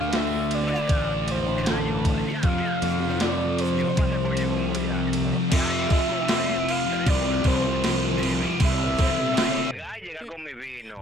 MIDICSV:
0, 0, Header, 1, 5, 480
1, 0, Start_track
1, 0, Tempo, 771208
1, 1515, Time_signature, 4, 2, 24, 8
1, 6044, End_track
2, 0, Start_track
2, 0, Title_t, "Soft synth lead"
2, 0, Program_c, 0, 80
2, 0, Note_on_c, 0, 77, 117
2, 96, Note_on_c, 0, 76, 106
2, 105, Note_off_c, 0, 77, 0
2, 338, Note_on_c, 0, 74, 101
2, 348, Note_off_c, 0, 76, 0
2, 815, Note_on_c, 0, 72, 96
2, 824, Note_off_c, 0, 74, 0
2, 1055, Note_on_c, 0, 69, 91
2, 1065, Note_off_c, 0, 72, 0
2, 1405, Note_off_c, 0, 69, 0
2, 1524, Note_on_c, 0, 77, 112
2, 2001, Note_on_c, 0, 74, 100
2, 2011, Note_off_c, 0, 77, 0
2, 2243, Note_on_c, 0, 72, 87
2, 2253, Note_off_c, 0, 74, 0
2, 3199, Note_off_c, 0, 72, 0
2, 3436, Note_on_c, 0, 76, 121
2, 4175, Note_on_c, 0, 77, 104
2, 4185, Note_off_c, 0, 76, 0
2, 4415, Note_on_c, 0, 74, 105
2, 4424, Note_off_c, 0, 77, 0
2, 4651, Note_on_c, 0, 72, 92
2, 4660, Note_off_c, 0, 74, 0
2, 5121, Note_off_c, 0, 72, 0
2, 5379, Note_on_c, 0, 76, 121
2, 6044, Note_off_c, 0, 76, 0
2, 6044, End_track
3, 0, Start_track
3, 0, Title_t, "Distorted electric guitar"
3, 0, Program_c, 1, 30
3, 0, Note_on_c, 1, 50, 89
3, 0, Note_on_c, 1, 57, 93
3, 0, Note_on_c, 1, 62, 100
3, 1503, Note_off_c, 1, 50, 0
3, 1510, Note_on_c, 1, 41, 84
3, 1512, Note_off_c, 1, 62, 0
3, 1518, Note_on_c, 1, 48, 107
3, 1526, Note_off_c, 1, 57, 0
3, 1529, Note_on_c, 1, 53, 96
3, 3418, Note_off_c, 1, 41, 0
3, 3422, Note_off_c, 1, 48, 0
3, 3427, Note_off_c, 1, 53, 0
3, 3429, Note_on_c, 1, 41, 90
3, 3439, Note_on_c, 1, 48, 107
3, 3447, Note_on_c, 1, 53, 108
3, 3668, Note_off_c, 1, 41, 0
3, 3675, Note_on_c, 1, 41, 66
3, 3677, Note_off_c, 1, 48, 0
3, 3681, Note_off_c, 1, 53, 0
3, 3684, Note_on_c, 1, 48, 73
3, 3688, Note_on_c, 1, 53, 83
3, 3784, Note_off_c, 1, 53, 0
3, 3791, Note_on_c, 1, 53, 78
3, 3801, Note_off_c, 1, 48, 0
3, 3808, Note_on_c, 1, 48, 65
3, 3902, Note_off_c, 1, 41, 0
3, 3906, Note_off_c, 1, 48, 0
3, 3910, Note_on_c, 1, 41, 99
3, 3914, Note_on_c, 1, 48, 101
3, 3915, Note_off_c, 1, 53, 0
3, 3922, Note_on_c, 1, 53, 99
3, 4262, Note_off_c, 1, 53, 0
3, 4270, Note_on_c, 1, 53, 81
3, 4280, Note_off_c, 1, 48, 0
3, 4287, Note_on_c, 1, 48, 66
3, 4392, Note_off_c, 1, 41, 0
3, 4397, Note_off_c, 1, 48, 0
3, 4400, Note_on_c, 1, 41, 75
3, 4401, Note_off_c, 1, 53, 0
3, 4405, Note_on_c, 1, 48, 78
3, 4409, Note_on_c, 1, 53, 95
3, 4503, Note_off_c, 1, 53, 0
3, 4510, Note_on_c, 1, 53, 75
3, 4519, Note_off_c, 1, 48, 0
3, 4526, Note_on_c, 1, 48, 61
3, 4626, Note_off_c, 1, 41, 0
3, 4631, Note_off_c, 1, 48, 0
3, 4633, Note_on_c, 1, 41, 81
3, 4638, Note_on_c, 1, 48, 79
3, 4639, Note_off_c, 1, 53, 0
3, 4646, Note_on_c, 1, 53, 75
3, 4749, Note_off_c, 1, 53, 0
3, 4756, Note_on_c, 1, 53, 74
3, 4763, Note_off_c, 1, 48, 0
3, 4770, Note_on_c, 1, 48, 63
3, 4867, Note_off_c, 1, 41, 0
3, 4874, Note_off_c, 1, 48, 0
3, 4874, Note_on_c, 1, 41, 97
3, 4880, Note_off_c, 1, 53, 0
3, 4882, Note_on_c, 1, 48, 87
3, 4887, Note_on_c, 1, 53, 113
3, 5107, Note_off_c, 1, 41, 0
3, 5115, Note_on_c, 1, 41, 84
3, 5117, Note_off_c, 1, 48, 0
3, 5121, Note_off_c, 1, 53, 0
3, 5125, Note_on_c, 1, 48, 83
3, 5129, Note_on_c, 1, 53, 93
3, 5227, Note_off_c, 1, 53, 0
3, 5235, Note_on_c, 1, 53, 89
3, 5241, Note_off_c, 1, 48, 0
3, 5249, Note_on_c, 1, 48, 67
3, 5338, Note_off_c, 1, 41, 0
3, 5338, Note_off_c, 1, 53, 0
3, 5345, Note_off_c, 1, 48, 0
3, 5358, Note_on_c, 1, 48, 101
3, 5364, Note_on_c, 1, 55, 111
3, 5372, Note_on_c, 1, 60, 102
3, 5590, Note_off_c, 1, 48, 0
3, 5598, Note_off_c, 1, 55, 0
3, 5598, Note_on_c, 1, 48, 69
3, 5606, Note_on_c, 1, 55, 72
3, 5610, Note_off_c, 1, 60, 0
3, 5612, Note_on_c, 1, 60, 77
3, 5714, Note_off_c, 1, 60, 0
3, 5717, Note_on_c, 1, 60, 75
3, 5722, Note_off_c, 1, 55, 0
3, 5729, Note_on_c, 1, 55, 68
3, 5826, Note_off_c, 1, 48, 0
3, 5833, Note_on_c, 1, 48, 99
3, 5836, Note_off_c, 1, 55, 0
3, 5843, Note_on_c, 1, 55, 95
3, 5847, Note_off_c, 1, 60, 0
3, 5850, Note_on_c, 1, 60, 109
3, 6044, Note_off_c, 1, 48, 0
3, 6044, Note_off_c, 1, 55, 0
3, 6044, Note_off_c, 1, 60, 0
3, 6044, End_track
4, 0, Start_track
4, 0, Title_t, "Fingered electric bass"
4, 0, Program_c, 2, 33
4, 0, Note_on_c, 2, 38, 93
4, 457, Note_off_c, 2, 38, 0
4, 556, Note_on_c, 2, 33, 92
4, 1387, Note_off_c, 2, 33, 0
4, 1514, Note_on_c, 2, 41, 97
4, 1618, Note_off_c, 2, 41, 0
4, 1757, Note_on_c, 2, 41, 94
4, 2379, Note_off_c, 2, 41, 0
4, 2476, Note_on_c, 2, 36, 94
4, 3306, Note_off_c, 2, 36, 0
4, 3434, Note_on_c, 2, 41, 106
4, 3642, Note_off_c, 2, 41, 0
4, 4396, Note_on_c, 2, 36, 90
4, 4602, Note_off_c, 2, 36, 0
4, 4634, Note_on_c, 2, 36, 98
4, 5255, Note_off_c, 2, 36, 0
4, 5357, Note_on_c, 2, 36, 111
4, 5561, Note_off_c, 2, 36, 0
4, 6044, End_track
5, 0, Start_track
5, 0, Title_t, "Drums"
5, 78, Note_on_c, 9, 51, 89
5, 83, Note_on_c, 9, 38, 112
5, 141, Note_off_c, 9, 51, 0
5, 146, Note_off_c, 9, 38, 0
5, 317, Note_on_c, 9, 51, 69
5, 379, Note_off_c, 9, 51, 0
5, 555, Note_on_c, 9, 51, 92
5, 556, Note_on_c, 9, 36, 100
5, 618, Note_off_c, 9, 51, 0
5, 619, Note_off_c, 9, 36, 0
5, 795, Note_on_c, 9, 51, 67
5, 857, Note_off_c, 9, 51, 0
5, 1035, Note_on_c, 9, 51, 88
5, 1040, Note_on_c, 9, 38, 104
5, 1097, Note_off_c, 9, 51, 0
5, 1102, Note_off_c, 9, 38, 0
5, 1275, Note_on_c, 9, 36, 72
5, 1276, Note_on_c, 9, 51, 68
5, 1337, Note_off_c, 9, 36, 0
5, 1338, Note_off_c, 9, 51, 0
5, 1511, Note_on_c, 9, 51, 87
5, 1515, Note_on_c, 9, 36, 102
5, 1574, Note_off_c, 9, 51, 0
5, 1577, Note_off_c, 9, 36, 0
5, 1756, Note_on_c, 9, 51, 70
5, 1761, Note_on_c, 9, 38, 31
5, 1818, Note_off_c, 9, 51, 0
5, 1823, Note_off_c, 9, 38, 0
5, 1992, Note_on_c, 9, 51, 95
5, 1997, Note_on_c, 9, 38, 112
5, 2054, Note_off_c, 9, 51, 0
5, 2059, Note_off_c, 9, 38, 0
5, 2231, Note_on_c, 9, 51, 66
5, 2293, Note_off_c, 9, 51, 0
5, 2472, Note_on_c, 9, 51, 95
5, 2474, Note_on_c, 9, 36, 104
5, 2534, Note_off_c, 9, 51, 0
5, 2536, Note_off_c, 9, 36, 0
5, 2718, Note_on_c, 9, 51, 76
5, 2781, Note_off_c, 9, 51, 0
5, 2954, Note_on_c, 9, 51, 92
5, 3016, Note_off_c, 9, 51, 0
5, 3193, Note_on_c, 9, 51, 71
5, 3256, Note_off_c, 9, 51, 0
5, 3433, Note_on_c, 9, 49, 114
5, 3433, Note_on_c, 9, 57, 88
5, 3435, Note_on_c, 9, 36, 116
5, 3496, Note_off_c, 9, 49, 0
5, 3496, Note_off_c, 9, 57, 0
5, 3498, Note_off_c, 9, 36, 0
5, 3673, Note_on_c, 9, 57, 61
5, 3676, Note_on_c, 9, 36, 92
5, 3736, Note_off_c, 9, 57, 0
5, 3739, Note_off_c, 9, 36, 0
5, 3911, Note_on_c, 9, 57, 83
5, 3916, Note_on_c, 9, 38, 111
5, 3973, Note_off_c, 9, 57, 0
5, 3978, Note_off_c, 9, 38, 0
5, 4042, Note_on_c, 9, 38, 38
5, 4105, Note_off_c, 9, 38, 0
5, 4161, Note_on_c, 9, 57, 66
5, 4223, Note_off_c, 9, 57, 0
5, 4397, Note_on_c, 9, 57, 84
5, 4398, Note_on_c, 9, 36, 117
5, 4459, Note_off_c, 9, 57, 0
5, 4461, Note_off_c, 9, 36, 0
5, 4632, Note_on_c, 9, 57, 67
5, 4637, Note_on_c, 9, 36, 92
5, 4694, Note_off_c, 9, 57, 0
5, 4699, Note_off_c, 9, 36, 0
5, 4878, Note_on_c, 9, 57, 84
5, 4883, Note_on_c, 9, 38, 114
5, 4940, Note_off_c, 9, 57, 0
5, 4945, Note_off_c, 9, 38, 0
5, 5121, Note_on_c, 9, 57, 67
5, 5183, Note_off_c, 9, 57, 0
5, 5353, Note_on_c, 9, 57, 88
5, 5356, Note_on_c, 9, 36, 109
5, 5415, Note_off_c, 9, 57, 0
5, 5418, Note_off_c, 9, 36, 0
5, 5593, Note_on_c, 9, 57, 67
5, 5596, Note_on_c, 9, 36, 85
5, 5655, Note_off_c, 9, 57, 0
5, 5658, Note_off_c, 9, 36, 0
5, 5833, Note_on_c, 9, 57, 86
5, 5838, Note_on_c, 9, 38, 117
5, 5895, Note_off_c, 9, 57, 0
5, 5900, Note_off_c, 9, 38, 0
5, 5959, Note_on_c, 9, 38, 35
5, 6021, Note_off_c, 9, 38, 0
5, 6044, End_track
0, 0, End_of_file